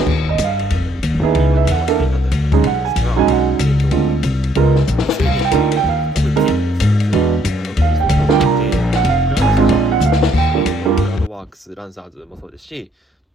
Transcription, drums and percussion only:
0.06 kick medium
0.06 crash medium
0.38 kick soft
0.38 hi-hat pedal medium
0.38 ride medium
0.59 ride soft
0.70 kick soft
0.70 ride medium
1.03 kick soft
1.03 hi-hat pedal medium
1.03 ride medium
1.35 kick soft
1.35 ride medium
1.67 kick soft
1.67 hi-hat pedal medium
1.67 ride medium
1.88 ride medium
2.00 kick soft
2.31 kick soft
2.31 hi-hat pedal medium
2.31 ride medium
2.52 kick medium
2.52 ride medium
2.64 ride medium
2.96 kick soft
2.96 hi-hat pedal medium
2.96 ride medium
3.28 kick soft
3.28 ride medium
3.59 kick soft
3.59 hi-hat pedal medium
3.59 ride medium
3.80 ride soft
3.91 kick soft
3.91 ride medium
4.23 kick soft
4.23 hi-hat pedal medium
4.23 ride medium
4.44 ride soft
4.55 kick soft
4.55 ride medium
4.76 snare soft
4.87 hi-hat pedal medium
4.98 snare medium
5.09 snare medium
5.20 kick medium
5.20 crash medium
5.30 snare soft
5.39 snare soft
5.39 ride soft
5.51 kick soft
5.51 hi-hat pedal medium
5.51 ride medium
5.72 ride medium
5.84 kick soft
6.16 kick soft
6.16 hi-hat pedal medium
6.16 ride medium
6.37 ride medium
6.48 kick soft
6.48 ride medium
6.80 kick soft
6.80 hi-hat pedal medium
6.80 ride medium
7.00 ride medium
7.13 kick soft
7.13 ride medium
7.45 kick soft
7.45 hi-hat pedal medium
7.45 ride medium
7.65 ride medium
7.77 kick soft
7.77 ride medium
8.09 kick soft
8.09 hi-hat pedal medium
8.09 ride medium
8.29 snare medium
8.41 kick soft
8.41 ride medium
8.72 kick soft
8.72 hi-hat pedal medium
8.72 ride medium
8.93 snare medium
8.93 ride medium
9.05 kick soft
9.05 ride medium
9.36 kick soft
9.36 hi-hat pedal medium
9.36 ride medium
9.57 ride medium
9.69 kick soft
9.69 ride medium
10.01 hi-hat pedal medium
10.12 snare medium
10.23 snare medium
10.33 kick medium
10.33 crash medium
10.65 kick soft
10.65 hi-hat pedal medium
10.65 ride medium
10.97 kick soft
10.97 ride medium
11.18 kick medium

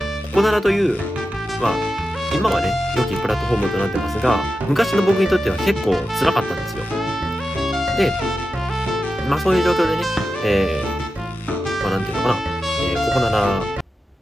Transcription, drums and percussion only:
0.01 high conga soft
0.01 high timbale medium
0.01 long guiro medium
0.34 high conga medium
0.34 high timbale medium
0.34 short guiro medium
0.50 high timbale medium
0.50 short guiro medium
0.66 high timbale medium
0.66 long guiro medium
0.84 high conga soft
0.99 high conga medium
0.99 high timbale medium
0.99 short guiro medium
1.16 high conga medium
1.16 high timbale medium
1.16 short guiro medium
1.32 high conga soft
1.32 high timbale medium
1.32 long guiro medium
1.49 low conga medium
1.65 high conga medium
1.65 high timbale medium
1.65 short guiro medium
1.82 high timbale medium
1.82 short guiro medium
1.98 high timbale medium
1.98 long guiro medium
2.15 high conga soft
2.31 high conga medium
2.31 low conga medium
2.31 high timbale medium
2.31 low timbale medium
2.31 short guiro medium
2.47 high timbale medium
2.47 short guiro medium
2.63 high conga soft
2.63 high timbale medium
2.63 long guiro medium
2.96 high conga medium
2.96 high timbale medium
2.96 short guiro medium
3.12 high conga medium
3.12 high timbale medium
3.12 short guiro medium
3.29 high timbale medium
3.29 long guiro medium
3.47 high conga soft
3.62 high conga medium
3.62 high timbale medium
3.62 short guiro medium
3.78 high conga medium
3.78 high timbale medium
3.78 short guiro medium
3.95 high conga soft
3.95 high timbale medium
3.95 long guiro medium
4.27 high conga medium
4.27 high timbale medium
4.27 short guiro medium
4.44 short guiro medium
4.61 high conga medium
4.61 low timbale medium
4.61 long guiro medium
4.77 high conga medium
4.77 low timbale medium
4.93 low conga medium
4.93 low timbale medium
4.93 short guiro medium
5.09 low conga medium
5.09 low timbale medium
5.09 short guiro medium
5.26 cowbell loud
5.26 high conga soft
5.26 long guiro medium
5.59 high conga medium
5.59 short guiro medium
5.75 high conga medium
5.75 short guiro medium
5.92 cowbell medium
5.92 long guiro medium
6.09 high conga soft
6.25 high conga medium
6.25 short guiro medium
6.41 high conga medium
6.41 short guiro medium
6.57 cowbell loud
6.57 high conga soft
6.57 long guiro medium
6.74 low conga medium
6.90 high conga medium
6.90 short guiro medium
7.07 high conga medium
7.07 short guiro medium
7.22 cowbell medium
7.22 long guiro medium
7.39 high conga soft
7.55 high conga medium
7.55 low conga medium
7.55 short guiro medium
7.72 short guiro medium
7.88 cowbell loud
7.88 high conga soft
7.88 long guiro medium
8.21 high conga medium
8.21 short guiro medium
8.38 short guiro medium
8.53 cowbell medium
8.53 long guiro medium
8.71 high conga soft
8.86 high conga medium
8.86 low timbale medium
8.86 short guiro medium
9.03 short guiro medium
9.19 cowbell loud
9.19 high conga soft
9.19 long guiro medium
9.52 high conga loud
9.52 short guiro medium
9.68 high conga medium
9.68 short guiro medium
9.84 cowbell medium
9.84 long guiro medium
10.02 high conga soft
10.18 high conga medium
10.18 low conga medium
10.18 low timbale medium
10.18 short guiro medium
10.34 short guiro medium
10.50 cowbell loud
10.50 high conga soft
10.50 long guiro medium
10.83 high conga loud
10.83 short guiro medium
10.99 high conga medium
10.99 short guiro medium
11.15 cowbell medium
11.15 long guiro medium
11.33 high conga soft
11.48 high conga medium
11.48 low timbale medium
11.48 short guiro medium
11.64 high conga medium
11.64 short guiro medium
11.80 cowbell loud
11.80 high conga soft
11.80 long guiro medium
11.98 low conga medium
12.13 high conga medium
12.13 short guiro medium
12.29 short guiro medium
12.46 cowbell medium
12.46 long guiro medium
12.64 high conga soft
12.78 high conga medium
12.78 low conga medium
12.78 short guiro medium
12.95 high conga medium
12.95 short guiro medium
13.11 cowbell loud
13.11 high conga soft
13.11 long guiro medium
13.44 high conga medium
13.44 short guiro medium
13.60 high conga medium
13.60 short guiro medium
13.76 cowbell medium
13.76 long guiro medium

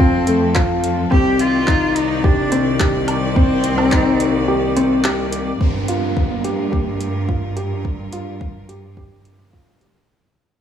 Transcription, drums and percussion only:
0.00 kick loud
0.27 closed hi-hat medium
0.55 kick loud
0.55 clap medium
0.84 closed hi-hat medium
1.12 kick loud
1.39 closed hi-hat medium
1.67 kick loud
1.67 clap medium
1.96 closed hi-hat medium
2.24 kick loud
2.52 closed hi-hat medium
2.80 kick loud
2.80 clap loud
3.08 closed hi-hat medium
3.08 low woodblock medium
3.36 kick loud
3.64 closed hi-hat medium
3.78 low woodblock medium
3.92 kick loud
3.92 clap loud
4.20 closed hi-hat medium
4.77 closed hi-hat medium
5.04 clap loud
5.33 closed hi-hat medium
5.61 kick medium
5.88 closed hi-hat medium
6.17 kick medium
6.44 closed hi-hat medium
6.73 kick loud
7.01 closed hi-hat medium
7.29 kick medium
7.57 closed hi-hat medium
7.85 kick medium
8.13 closed hi-hat medium
8.41 kick loud
8.69 closed hi-hat medium
8.97 kick medium
9.25 closed hi-hat medium
9.53 kick medium
9.81 closed hi-hat medium

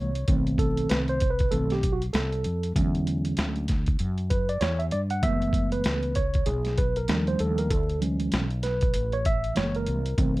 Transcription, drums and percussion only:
0.15 closed hi-hat medium
0.28 kick loud
0.28 closed hi-hat loud
0.47 closed hi-hat soft
0.58 kick medium
0.58 closed hi-hat medium
0.77 closed hi-hat medium
0.89 snare loud
0.89 closed hi-hat medium
1.08 closed hi-hat soft
1.20 kick medium
1.20 closed hi-hat medium
1.39 kick medium
1.39 closed hi-hat medium
1.52 closed hi-hat loud
1.70 snare soft
1.70 closed hi-hat soft
1.83 kick medium
1.83 closed hi-hat medium
2.02 closed hi-hat soft
2.14 snare loud
2.14 closed hi-hat medium
2.32 closed hi-hat soft
2.44 closed hi-hat medium
2.63 closed hi-hat medium
2.76 kick loud
2.76 closed hi-hat medium
2.95 closed hi-hat soft
3.07 closed hi-hat medium
3.25 closed hi-hat medium
3.37 snare loud
3.37 closed hi-hat medium
3.56 closed hi-hat soft
3.68 kick medium
3.68 snare soft
3.68 closed hi-hat medium
3.86 kick medium
3.86 closed hi-hat soft
3.99 closed hi-hat medium
4.18 closed hi-hat soft
4.30 kick medium
4.30 closed hi-hat medium
4.49 closed hi-hat soft
4.61 snare loud
4.61 closed hi-hat medium
4.80 closed hi-hat soft
4.91 closed hi-hat medium
5.10 closed hi-hat medium
5.23 kick loud
5.23 closed hi-hat loud
5.42 closed hi-hat soft
5.53 kick medium
5.53 closed hi-hat medium
5.72 closed hi-hat medium
5.84 snare loud
5.84 closed hi-hat medium
6.03 closed hi-hat soft
6.15 kick medium
6.15 closed hi-hat medium
6.34 kick medium
6.34 closed hi-hat soft
6.46 closed hi-hat medium
6.65 snare soft
6.65 closed hi-hat soft
6.78 kick medium
6.78 closed hi-hat medium
6.96 closed hi-hat soft
7.08 snare loud
7.08 closed hi-hat medium
7.27 closed hi-hat soft
7.39 closed hi-hat medium
7.58 closed hi-hat medium
7.70 kick loud
7.70 closed hi-hat medium
7.89 closed hi-hat soft
8.02 closed hi-hat medium
8.20 closed hi-hat medium
8.32 snare loud
8.32 closed hi-hat medium
8.51 closed hi-hat soft
8.63 snare soft
8.63 closed hi-hat medium
8.81 kick medium
8.81 closed hi-hat medium
8.94 closed hi-hat loud
9.12 closed hi-hat soft
9.25 kick medium
9.25 closed hi-hat medium
9.44 closed hi-hat soft
9.56 snare loud
9.56 closed hi-hat medium
9.75 closed hi-hat soft
9.86 closed hi-hat medium
10.06 closed hi-hat medium
10.18 kick loud
10.18 closed hi-hat medium
10.37 closed hi-hat soft

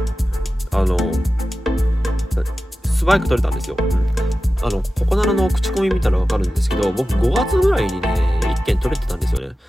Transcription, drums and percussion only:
0.07 closed hi-hat soft
0.19 kick loud
0.19 cabasa medium
0.33 cabasa soft
0.46 closed hi-hat medium
0.60 cabasa soft
0.72 kick loud
0.72 cabasa medium
0.86 cabasa soft
0.99 closed hi-hat medium
1.13 cabasa soft
1.25 kick loud
1.25 cabasa medium
1.40 cabasa soft
1.52 closed hi-hat medium
1.66 cross-stick medium
1.78 kick loud
1.78 cabasa medium
2.05 cross-stick medium
2.05 closed hi-hat medium
2.19 closed hi-hat soft
2.31 kick loud
2.31 cabasa medium
2.46 cabasa soft
2.58 closed hi-hat medium
2.72 cabasa soft
2.84 kick loud
2.84 cabasa medium
2.99 cabasa soft
3.11 closed hi-hat medium
3.25 cabasa soft
3.37 kick loud
3.37 cabasa medium
3.52 cabasa soft
3.64 closed hi-hat medium
3.78 cross-stick medium
3.91 kick loud
3.91 cabasa medium
4.17 cross-stick medium
4.17 closed hi-hat medium
4.32 closed hi-hat soft
4.44 kick loud
4.44 cabasa medium
4.58 cabasa soft
4.70 closed hi-hat medium
4.85 cabasa soft
4.97 kick loud
4.97 cabasa medium
5.11 cabasa soft
5.23 closed hi-hat medium
5.38 cabasa soft
5.50 kick loud
5.50 cabasa medium
5.64 cabasa soft
5.77 closed hi-hat medium
5.91 cross-stick medium
6.03 kick loud
6.03 cabasa medium
6.30 cross-stick medium
6.30 closed hi-hat medium
6.44 closed hi-hat soft
6.56 kick loud
6.56 cabasa medium
6.71 cabasa soft
6.83 closed hi-hat medium
6.97 cabasa soft
7.09 kick loud
7.09 cabasa medium
7.24 cabasa soft
7.36 closed hi-hat medium
7.50 cabasa soft
7.62 kick loud
7.62 cabasa medium
7.77 cabasa soft
7.89 closed hi-hat medium
8.03 cross-stick medium
8.16 kick loud
8.16 cabasa medium
8.42 cross-stick medium
8.42 closed hi-hat medium
8.56 closed hi-hat soft
8.69 kick loud
8.69 cabasa medium
8.83 cabasa soft
8.95 closed hi-hat medium
9.10 cabasa soft
9.22 kick loud
9.22 cabasa medium

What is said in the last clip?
あの、素早く取れたんですよ。うん。あの、ここならの口コミ見たらわかるんですけど、僕5月ぐらいにね、1件取れてたんですよね。